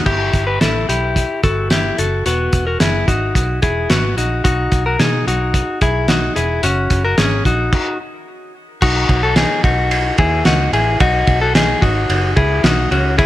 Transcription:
0.06 fingered electric bass G1, clean electric guitar E4 G4, kick, crash
0.33 fingered electric bass G1, kick, closed hi-hat
0.47 clean electric guitar G4 B4
0.61 fingered electric bass A1, clean electric guitar E4 A4, snare, closed hi-hat
0.89 fingered electric bass B1, clean electric guitar E4 G4, closed hi-hat
1.16 kick, closed hi-hat
1.43 fingered electric bass G1, clean electric guitar F#4 A4, kick, closed hi-hat
1.70 clean electric guitar E4 G4, snare, closed hi-hat
1.98 fingered electric bass F#1, clean electric guitar F#4 A4, closed hi-hat
2.26 fingered electric bass E1, clean electric guitar B3 F#4, closed hi-hat
2.53 fingered electric bass E1, kick, closed hi-hat
2.67 clean electric guitar F#4 A#4
2.80 fingered electric bass F#1, clean electric guitar E4 G#4, snare, closed hi-hat
3.08 fingered electric bass G#1, clean electric guitar D#4 F#4, kick, closed hi-hat
3.35 fingered electric bass B1, kick, closed hi-hat
3.62 fingered electric bass E1, clean electric guitar E4 G#4, kick, closed hi-hat
3.90 fingered electric bass G#1, clean electric guitar B3 F#4, snare, closed hi-hat
4.17 fingered electric bass A#1, clean electric guitar D#4 F#4, closed hi-hat
4.44 fingered electric bass B1, clean electric guitar D#4 F#4, kick, closed hi-hat
4.72 fingered electric bass B1, kick, closed hi-hat
4.86 clean electric guitar F#4 A#4
4.99 fingered electric bass B2, clean electric guitar D#4 G#4, snare, closed hi-hat
5.27 fingered electric bass B1, clean electric guitar D#4 F#4, closed hi-hat
5.54 kick, closed hi-hat
5.81 fingered electric bass B1, clean electric guitar E4 G#4, kick, closed hi-hat
6.08 clean electric guitar D#4 F#4, snare, closed hi-hat
6.36 fingered electric bass E1, clean electric guitar E4 G#4, closed hi-hat
6.63 fingered electric bass F#1, clean electric guitar C#4 F#4, closed hi-hat
6.90 fingered electric bass F#1, kick, closed hi-hat
7.05 clean electric guitar F#4 A#4
7.18 fingered electric bass G#1, clean electric guitar C#4 G#4, snare, closed hi-hat
7.45 fingered electric bass A#1, clean electric guitar D#4 F#4, kick, closed hi-hat
7.72 kick, crash
8.82 fingered electric bass B1, clean electric guitar D#4 F#4, kick, crash
9.09 fingered electric bass B1, kick, ride
9.23 clean electric guitar F#4 A4
9.36 clean electric guitar D#4 G#4, snare, ride
9.64 fingered electric bass B1, clean electric guitar D#4 F#4, kick, ride
9.91 ride
10.18 fingered electric bass D#2, clean electric guitar E4 G#4, kick, ride
10.45 fingered electric bass C#2, clean electric guitar D#4 F#4, snare, ride
10.73 fingered electric bass A1, clean electric guitar E4 G#4, ride
11.00 fingered electric bass B1, clean electric guitar D#4 F#4, kick, ride
11.27 fingered electric bass B1, kick, ride
11.41 clean electric guitar F#4 A4
11.55 clean electric guitar D#4 G#4, snare, ride
11.82 fingered electric bass G#1, clean electric guitar D#4 F#4, kick, ride
12.09 fingered electric bass F#1, ride
12.37 fingered electric bass C#2, clean electric guitar E4 G#4, kick, ride
12.64 fingered electric bass B1, clean electric guitar D#4 F#4, snare, ride
12.91 fingered electric bass C#2, clean electric guitar C#4 F#4, ride
13.18 clean electric guitar E4 G#4, kick, ride

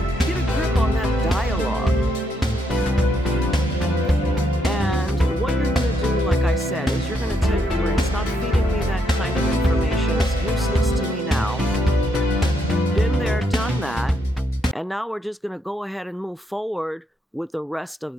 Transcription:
Already playing: fm bass F1, string machine C3 F3 G3 A3 E5
0.08 closed hi-hat
0.20 kick, snare
0.35 fm bass C2, closed hi-hat
0.47 fm bass A1, analog polysynth A3 C4 G4 B4, string machine A3 C4, open hi-hat
0.63 fm bass A#1, closed hi-hat
0.76 fm bass A1, kick, closed hi-hat
0.91 closed hi-hat
1.03 fm bass A1, analog polysynth A3 C4 G4 B4, closed hi-hat
1.19 closed hi-hat
1.31 fm bass G1, kick, snare
1.47 closed hi-hat
1.59 fm bass A1, analog polysynth A3 C4 G4 C5, closed hi-hat
1.74 closed hi-hat
1.87 fm bass A1, kick, closed hi-hat
2.02 closed hi-hat
2.15 closed hi-hat
2.30 closed hi-hat
2.42 fm bass A2, kick, snare
2.58 closed hi-hat
2.69 fm bass B1, string machine D3 F3 G3 F4, analog polysynth G3 D4 F4 B4, open hi-hat
2.85 fm bass C2, closed hi-hat
2.98 fm bass B1, kick, closed hi-hat
3.13 closed hi-hat
3.25 fm bass B1, analog polysynth G3 D4 F4 B4, closed hi-hat
3.41 closed hi-hat
3.53 fm bass D2, kick, snare
3.70 closed hi-hat
3.80 fm bass E2, analog polysynth G3 D4 F4 B4, closed hi-hat
3.97 closed hi-hat
4.09 fm bass D2, kick, closed hi-hat
4.25 closed hi-hat
4.37 fm bass D2, closed hi-hat
4.53 closed hi-hat
4.65 kick, snare
4.80 fm bass G2, closed hi-hat
4.92 fm bass D2, open hi-hat
5.08 fm bass C#2, closed hi-hat
5.19 fm bass C2, string machine C3 E3 G3 E4 B4, analog polysynth G3 C4 E4 B4, kick, closed hi-hat
5.36 closed hi-hat
5.47 fm bass C2, analog polysynth G3 C4 E4 B4, closed hi-hat
5.64 closed hi-hat
5.76 fm bass B1, kick, snare
5.92 closed hi-hat
6.03 fm bass C2, analog polysynth G3 C4 E4 B4, closed hi-hat
6.19 closed hi-hat
6.31 fm bass C2, kick, closed hi-hat
6.47 closed hi-hat
6.59 closed hi-hat
6.75 closed hi-hat
6.87 fm bass C3, kick, snare
7.03 closed hi-hat
7.15 fm bass C2, open hi-hat
7.30 fm bass F#1, closed hi-hat
7.42 fm bass F1, string machine F3 A3 E5, analog polysynth G3 E4 F4 A4, kick, closed hi-hat
7.58 closed hi-hat
7.70 fm bass F1, analog polysynth G3 E4 F4 A4, closed hi-hat
7.86 closed hi-hat
7.98 fm bass G1, kick, snare
8.14 closed hi-hat
8.25 fm bass A1, analog polysynth G3 E4 F4 A4, closed hi-hat
8.41 closed hi-hat
8.53 fm bass F1, kick, closed hi-hat
8.69 closed hi-hat
8.80 fm bass F1, analog polysynth F4 A4, closed hi-hat
8.97 closed hi-hat
9.08 analog polysynth A4 C5, kick, snare
9.24 fm bass C2, analog polysynth F4 A4, closed hi-hat
9.35 fm bass A1, string machine C3 B4, analog polysynth A3 C4 G4 B4, open hi-hat
9.52 fm bass A#1, closed hi-hat
9.64 fm bass A1, kick, closed hi-hat
9.80 closed hi-hat
9.90 fm bass A1, analog polysynth A3 C4 G4 B4, closed hi-hat
10.08 closed hi-hat
10.20 fm bass G1, kick, snare
10.36 closed hi-hat
10.47 fm bass A1, analog polysynth A3 C4 G4 B4, closed hi-hat
10.63 closed hi-hat
10.76 fm bass A1, kick, closed hi-hat
10.91 closed hi-hat
11.03 closed hi-hat
11.19 closed hi-hat
11.31 fm bass A2, kick, snare
11.47 closed hi-hat
11.58 fm bass B1, string machine D3 F3 F4, analog polysynth G3 D4 F4 B4, open hi-hat
11.74 fm bass C2, closed hi-hat
11.87 fm bass B1, kick, closed hi-hat
12.03 closed hi-hat
12.14 fm bass B1, analog polysynth G3 D4 F4 B4, closed hi-hat
12.30 closed hi-hat
12.42 fm bass D2, kick, snare
12.58 closed hi-hat
12.69 fm bass F2, analog polysynth G3 D4 F4 B4, closed hi-hat
12.86 closed hi-hat
12.98 kick, closed hi-hat
13.13 fm bass D2, closed hi-hat
13.26 fm bass D2, closed hi-hat
13.41 fm bass G2, closed hi-hat
13.53 kick, snare
13.69 fm bass B2, closed hi-hat
13.81 open hi-hat
13.96 fm bass C#2, closed hi-hat
14.09 fm bass C2, kick, closed hi-hat
14.24 closed hi-hat
14.37 fm bass C2, closed hi-hat
14.52 closed hi-hat
14.64 fm bass B1, kick, snare

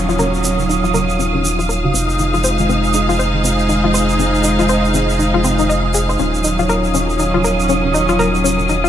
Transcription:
Already playing: analog synth bass D#1, analog synth pad F#3 D#4 F4 C#5, string section F#3 C#4 F5, string machine D#6, downlifter
0.09 synth arpeggio sound F4, shaker
0.19 synth stab C#4 F#4 F5, synth arpeggio sound A#4, shaker
0.34 shaker
0.44 synth arpeggio sound C#4, shaker
0.59 synth stab C#4 F#4 F5, shaker
0.69 synth arpeggio sound D#4, shaker
0.84 synth arpeggio sound F4, shaker
0.94 synth stab C#4 F#4 F5, synth arpeggio sound A#4, shaker
1.09 shaker
1.19 synth arpeggio sound C#4, shaker
1.34 synth stab C#4 F#4 F5
1.44 synth arpeggio sound D#4, shaker
1.59 synth arpeggio sound F4, shaker
1.69 synth arpeggio sound A#4, shaker
1.84 synth stab C#4 F#4 F5
1.94 analog synth bass F1, analog synth pad G#3 C5, synth arpeggio sound C4, string section D#4, shaker
2.08 string section G#4, shaker
2.19 synth stab D#4 G#4 F5, synth arpeggio sound D#4, shaker
2.34 synth arpeggio sound F4, shaker
2.44 synth arpeggio sound C5, shaker
2.59 synth stab D#4 G#4 F5, shaker
2.69 synth arpeggio sound C4, shaker
2.84 shaker
2.94 synth stab D#4 G#4 F5, synth arpeggio sound D#4, shaker
3.09 synth arpeggio sound F4, shaker
3.19 synth arpeggio sound C5, shaker
3.34 synth stab D#4 G#4 F5
3.44 synth arpeggio sound C4, shaker
3.59 shaker
3.69 synth arpeggio sound D#4, shaker
3.84 synth stab D#4 G#4 F5, synth arpeggio sound F4
3.94 synth arpeggio sound C5, shaker
4.09 shaker
4.19 synth arpeggio sound C4, synth stab D#4 G#4 F5, shaker
4.34 shaker
4.44 synth arpeggio sound D#4, shaker
4.59 synth stab D#4 G#4 F5, synth arpeggio sound F4, shaker
4.69 synth arpeggio sound C5, shaker
4.85 shaker
4.94 synth arpeggio sound C4, synth stab D#4 G#4 F5, shaker
5.10 shaker
5.19 synth arpeggio sound D#4, shaker
5.34 synth stab D#4 G#4 F5, synth arpeggio sound F4
5.44 synth arpeggio sound C4, shaker
5.59 synth arpeggio sound D#4, shaker
5.69 synth arpeggio sound D#5, shaker
5.84 synth stab D#4 G#4
5.94 synth arpeggio sound G#4, shaker
6.09 synth arpeggio sound C5, shaker
6.19 analog synth bass D#1, analog synth pad F#3 C#5, string section C#4, synth arpeggio sound C#4, synth stab F#4, string machine D#6, shaker
6.34 string section F#3, shaker
6.44 synth arpeggio sound D#4, shaker
6.59 synth stab C#4, synth arpeggio sound F4, shaker
6.69 synth arpeggio sound A#4, shaker
6.84 shaker
6.94 synth stab C#4 F#4, synth arpeggio sound C#4, shaker
7.10 shaker
7.19 synth arpeggio sound D#4, shaker
7.34 synth stab C#4 F#4 F5, synth arpeggio sound F4
7.44 synth arpeggio sound A#4, shaker
7.60 shaker
7.69 synth arpeggio sound C#4, shaker
7.84 synth stab C#4 F#4 F5
7.94 synth arpeggio sound D#4, shaker
8.09 synth arpeggio sound F4, shaker
8.19 synth stab C#4 F#4 F5, synth arpeggio sound A#4, shaker
8.35 shaker
8.44 synth arpeggio sound C#4, shaker
8.59 synth stab C#4 F#4 F5, shaker
8.69 synth arpeggio sound D#4, shaker
8.84 synth arpeggio sound F4, shaker

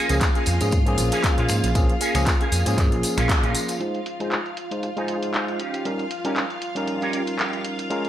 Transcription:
Already playing: clean electric guitar A#3 C#4 G#4, string machine F4 F5
0.09 picked electric bass C#2, tine electric piano F3 A#3 C#4 G#4, closed hi-hat, tambourine
0.21 kick, clap, closed hi-hat, tambourine
0.35 clean electric guitar A#3 C#4 G#4, closed hi-hat
0.46 picked electric bass F2, open hi-hat, tambourine
0.61 picked electric bass G#2, tine electric piano F3 A#3 C#4 G#4, closed hi-hat, tambourine
0.71 kick, closed hi-hat, tambourine
0.86 tine electric piano F3 A#3 C#4 G#4, closed hi-hat
0.98 picked electric bass A#1, open hi-hat, tambourine
1.12 clean electric guitar A#3 C#4 G#4, closed hi-hat, tambourine
1.23 kick, clap, closed hi-hat, tambourine
1.37 picked electric bass A#2, clean electric guitar A#3 C#4 F4, closed hi-hat
1.48 picked electric bass G#2, finger snap, open hi-hat, tambourine
1.63 picked electric bass A#1, closed hi-hat, tambourine
1.75 picked electric bass A#1, tine electric piano F3 A#3 C#4 G#4, kick, closed hi-hat, tambourine
1.89 closed hi-hat
2.00 clean electric guitar A#3 C#4 G#4, open hi-hat, tambourine
2.15 picked electric bass C#2, tine electric piano F3 A#3 C#4 G#4, finger snap, closed hi-hat, tambourine
2.26 kick, clap, closed hi-hat, tambourine
2.40 clean electric guitar A#3 C#4 G#4, closed hi-hat
2.52 picked electric bass F2, open hi-hat, tambourine
2.66 picked electric bass G#2, tine electric piano F3 A#3 C#4 G#4, closed hi-hat, tambourine
2.78 picked electric bass G2, kick, clap, closed hi-hat, tambourine
2.92 picked electric bass A#1, closed hi-hat
3.03 open hi-hat, tambourine
3.17 picked electric bass A#1, clean electric guitar A#3 C#4 F4, finger snap, closed hi-hat, tambourine
3.29 kick, clap, closed hi-hat, tambourine
3.43 picked electric bass A#1, clean electric guitar A#3 C#4 F4, closed hi-hat
3.55 open hi-hat, tambourine
3.68 closed hi-hat, tambourine
3.80 tine electric piano G#3 D#4 F4 C5, string machine F4 F5, muted clean electric guitar stroke, closed hi-hat
3.94 muted clean electric guitar stroke, closed hi-hat
4.06 closed hi-hat
4.19 tine electric piano G#3 D#4 F4 C5, clean electric guitar D#4 F4 G#4, closed hi-hat
4.31 clap, closed hi-hat
4.46 closed hi-hat
4.57 muted clean electric guitar stroke, closed hi-hat
4.71 tine electric piano G#3 D#4 F4 C5, closed hi-hat
4.82 muted clean electric guitar stroke, closed hi-hat
4.96 tine electric piano G#3 D#4 F4 C5, clean electric guitar D#4 F4 G#4, closed hi-hat
5.08 closed hi-hat
5.23 closed hi-hat
5.34 clean electric guitar D#4 F4 G#4, clap, closed hi-hat
5.48 closed hi-hat
5.60 clean electric guitar C#4 D#4 G4, closed hi-hat
5.74 closed hi-hat
5.85 tine electric piano G3 C#4 D#4 A#4, closed hi-hat
5.99 muted clean electric guitar stroke, closed hi-hat
6.11 closed hi-hat
6.25 tine electric piano G3 C#4 D#4 A#4, clean electric guitar C#4 D#4 G4, closed hi-hat
6.36 clap, closed hi-hat
6.50 closed hi-hat
6.62 muted clean electric guitar stroke, closed hi-hat
6.75 tine electric piano G3 C#4 D#4 A#4, closed hi-hat
6.87 muted clean electric guitar stroke, closed hi-hat
7.02 clean electric guitar C#4 D#4 G4, closed hi-hat
7.13 closed hi-hat
7.27 closed hi-hat
7.39 clean electric guitar C#4 D#4 G4, clap, closed hi-hat
7.53 closed hi-hat
7.64 closed hi-hat
7.79 closed hi-hat
7.90 tine electric piano G#3 C#4 F4 A#4, muted clean electric guitar stroke, closed hi-hat
8.04 muted clean electric guitar stroke, closed hi-hat

